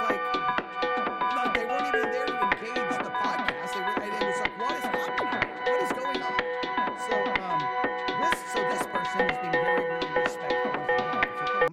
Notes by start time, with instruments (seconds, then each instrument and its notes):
Already playing: analog synth pad F#5 D6
0.10 fm bass B1, synth bell B4, kick
0.34 fm bass E2, open hi-hat, cabasa
0.48 fm bass F#1, synth bell B5
0.58 finger snap, kick, open hi-hat, high conga
0.72 fm bass B1, cabasa
0.82 fm bass D2, synth bell B4, open hi-hat
0.97 fm bass B1, mid tom, cabasa
1.06 kick
1.21 synth bell B5, kick
1.31 open hi-hat, cabasa
1.45 open hi-hat, mid tom, high conga, cabasa
1.55 synth bell B4, finger snap, kick
1.69 synth bell F#5, cabasa
1.79 fm bass B1, open hi-hat, cabasa
1.94 synth bell A4
2.03 fm bass B1, synth texture F#4, synth bell B4, kick
2.27 fm bass E2, open hi-hat, cabasa
2.42 fm bass F#1, synth bell B5, high conga
2.52 finger snap, kick, open hi-hat
2.66 fm bass B1, cabasa
2.76 fm bass D2, synth bell B4, open hi-hat
2.90 fm bass B1, mid tom
2.94 analog synth pad B5
3.00 kick
3.14 synth bell B5
3.24 open hi-hat, mid tom, high conga
3.39 open hi-hat, mid tom
3.48 synth bell B4, finger snap, kick
3.63 cabasa
3.73 open hi-hat, cabasa
3.87 synth bell B5
3.97 fm bass B1, kick
4.11 high conga
4.21 fm bass E2, synth bell B4, open hi-hat
4.35 fm bass F#1
4.45 finger snap, kick, open hi-hat
4.60 fm bass B1, synth bell B5, cabasa
4.69 fm bass D2, open hi-hat
4.84 fm bass B1, mid tom, cabasa
4.94 synth bell B4, kick, high conga
5.08 kick
5.18 open hi-hat, zap, cabasa
5.32 synth bell B5, open hi-hat, mid tom, cabasa
5.42 finger snap, kick
5.56 cabasa
5.66 synth bell B4, open hi-hat, cabasa
5.81 high conga
5.90 fm bass B1, kick
6.05 synth bell B5
6.14 fm bass E2, open hi-hat, cabasa
6.29 fm bass F#1
6.39 synth bell B4, finger snap, kick, open hi-hat
6.53 fm bass B1, cabasa
6.63 fm bass D2, open hi-hat, high conga
6.77 fm bass B1, synth bell B5, mid tom
6.87 kick
7.11 synth bell B4, open hi-hat, mid tom
7.26 open hi-hat, mid tom
7.35 finger snap, kick
7.50 synth bell B5, high conga, cabasa
7.60 open hi-hat, cabasa
7.84 fm bass B1, synth bell B4, kick
7.98 cabasa
8.08 fm bass E2, open hi-hat
8.22 fm bass F#1, synth bell B5
8.32 finger snap, kick, open hi-hat, high conga
8.47 fm bass B1, cabasa
8.56 fm bass D2, synth bell B4, open hi-hat
8.71 fm bass B1, mid tom, cabasa
8.81 kick
8.95 fm bass A1, synth bell B5, kick
9.05 open hi-hat, cabasa
9.19 synth bell B4, open hi-hat, mid tom, high conga, cabasa
9.29 synth bell F#5, finger snap, kick
9.43 cabasa
9.53 fm bass D2, synth bell B4, open hi-hat, cabasa
9.68 synth bell B4
9.77 fm bass B1, synth bell B4, kick
10.02 fm bass E2, open hi-hat, ride, cabasa
10.16 fm bass F#1, synth bell B4, high conga
10.26 finger snap, kick, open hi-hat
10.40 fm bass B1, cabasa
10.50 fm bass D2, synth bell B4, open hi-hat, ride
10.64 fm bass B1, mid tom
10.69 analog synth pad D6
10.74 kick
10.89 synth bell B4
10.98 open hi-hat, mid tom, ride, high conga
11.13 open hi-hat, mid tom
11.23 synth bell B4, finger snap, kick
11.37 cabasa
11.47 open hi-hat, ride, cabasa
11.61 synth bell B4